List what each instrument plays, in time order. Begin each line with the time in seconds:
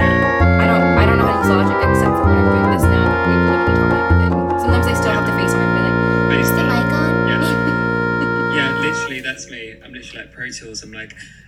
Already playing: hammered dulcimer F3
0.00 tuba A#1, clarinet A#4, melodica C#5
0.22 hammered dulcimer F3 A#3 C#4 F4, darbuka tek
0.40 tuba F2, clarinet C#5, melodica F5, darbuka dum
0.52 darbuka tek
0.62 hammered dulcimer F3 A#3 C#4 F4, darbuka tek
0.70 darbuka tek
0.80 hammered dulcimer F3 A#3 C#4 F4, clarinet C#5, melodica F5, darbuka tek
0.97 tuba C2, melodica A#4, darbuka dum
1.01 clarinet G4
1.11 darbuka tek
1.20 hammered dulcimer E3 G3 C4 E4, melodica G#4, darbuka tek
1.25 clarinet F4
1.41 tuba G2, melodica A#4, darbuka tek
1.45 clarinet G4
1.52 darbuka tek
1.57 clarinet G4, melodica A#4
1.62 hammered dulcimer E3 G3 C4 E4, darbuka tek
1.69 clarinet G4, melodica A#4
1.82 tuba C2, melodica C5, darbuka tek, darbuka dum
1.87 clarinet G4
2.05 hammered dulcimer E3 G3 C4 E4, melodica G#4, darbuka tek
2.12 clarinet F4
2.24 tuba G2, melodica A#4, darbuka dum
2.28 clarinet G4
2.35 darbuka tek
2.45 hammered dulcimer E3 G3 C4 E4
2.55 darbuka tek
2.62 hammered dulcimer E3 G3 C4 E4, clarinet G#4, darbuka tek
2.67 melodica C5
2.83 tuba A#1, clarinet F4, melodica A#4, darbuka dum
2.94 darbuka tek
3.05 hammered dulcimer F3 A#3 C#4 F4, darbuka tek
3.17 darbuka tek
3.25 tuba F2, darbuka tek
3.47 hammered dulcimer F3 A#3 C#4 F4, darbuka tek
3.58 darbuka tek
3.67 tuba A#1, darbuka tek, darbuka dum
3.80 darbuka tek
3.90 hammered dulcimer F3 A#3 C#4 F4, darbuka tek
4.01 darbuka tek
4.10 tuba F2, darbuka dum
4.22 darbuka tek
4.30 hammered dulcimer F3 A#3 C#4 F4, darbuka tek
4.42 darbuka tek
4.48 hammered dulcimer F3 A#3 C#4 F4, darbuka tek
4.59 darbuka tek
4.65 tuba A#1, hammered dulcimer F3 A#3, clarinet F4, melodica A#4, darbuka dum
4.70 hammered dulcimer C#4 F4